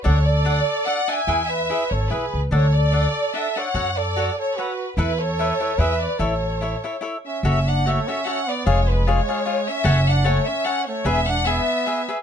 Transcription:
X:1
M:3/4
L:1/16
Q:"Swing" 1/4=147
K:A
V:1 name="Violin section"
c2 d6 f2 g2- | g2 e4 c2 B3 z | c2 d6 e2 f2- | f2 d4 c2 B3 z |
B2 c6 e2 d2 | c8 z2 e2 | [K:F#m] e2 f2 c2 e2 f2 d2 | c2 B2 c6 e2- |
e2 f2 c2 e2 f2 c2 | e2 f2 e6 z2 |]
V:2 name="Cavaquinho"
[DAdf]2 z2 [DAdf]2 z2 [DAdf]2 [DAdf]2 | [EGBe]2 z2 [EGBe]2 z2 [EGBe]2 z2 | [DAdf]2 z2 [DAdf]2 z2 [DAdf]2 [DAdf]2 | [FAcf]2 z2 [FAcf]2 z2 [FAcf]2 z2 |
[EABe]2 z2 [EABe]2 [EABe]2 [EGBe]2 z2 | [EAce]2 z2 [EAce]2 [EAce]2 [EAce]2 z2 | [K:F#m] [FAce]2 z2 [FAce]2 [FAce]2 [FAce]2 z2 | [^EGc^e]2 z2 [EGce]2 [EGce]2 [EGce]2 z2 |
[Acfg]2 z2 [Acfg]2 z2 [Acfg]2 z2 | [GBeg]2 z2 [GBeg]2 z2 [GBeg]2 [GBeg]2 |]
V:3 name="Trumpet"
A2 A6 d2 e2- | e2 B4 A2 G3 z | A2 A6 A2 c2- | c2 A4 A2 F3 z |
E2 A6 B2 B2 | A8 z2 C2 | [K:F#m] C2 D2 A,2 C2 C2 B,2 | G,2 G,2 G,6 C2- |
C2 D2 A,2 C2 C2 A,2 | B,2 D2 B,6 z2 |]
V:4 name="Upright bass" clef=bass
D,,8 z4 | E,,6 G,,,2 B,,,2 C,,2 | D,,8 z4 | F,,8 z4 |
E,,8 E,,4 | A,,,8 z4 | [K:F#m] F,,,8 z4 | ^E,,,8 z4 |
F,,,8 z4 | E,,,8 z4 |]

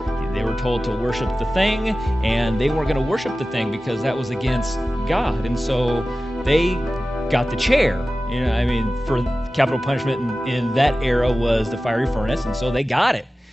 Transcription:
X:1
M:4/4
L:1/16
Q:"Swing 16ths" 1/4=75
K:Em
V:1 name="Hammered dulcimer"
G2 B3 A3 G3 G2 G3 | G3 G3 E4 z3 G3 | B2 d3 B3 B3 B2 B3 | B3 B3 G4 z3 d3 |]
V:2 name="Nylon-string guitar"
E z G z B2 e4 G z B E e2 | E z G z B2 e4 G z B E e2 | E z G z B2 e4 G z B E e2 | E z G z B2 e4 G z B E e2 |]
V:3 name="String machine"
[B,B]16- | [B,B]16- | [B,B]16- | [B,B]16 |]
V:4 name="Tonewheel organ"
[B,EG]6 [B,EG] z8 z | [B,EG]6 [B,EG]4 [B,EG]4 [B,EB]2 | [B,EG]6 [B,EG] z8 z | [B,EG]6 [B,EG]4 [B,EG]4 [B,EB]2 |]
V:5 name="808-style bass" clef=bass
E,,,6 E,,,4 B,,, E,,,3 E,,, z | z6 E,,,2 E,,,2 E,,,6 | E,,,6 E,,,4 B,,, E,,,3 E,,, z | z6 E,,,2 E,,,2 z2 E,,,4 |]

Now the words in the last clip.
They were told to worship the thing, and they weren't going to worship the thing because that was against God. And so they got the chair. You know, I mean, for capital punishment in, in that era was the fiery furnace, and so they got it.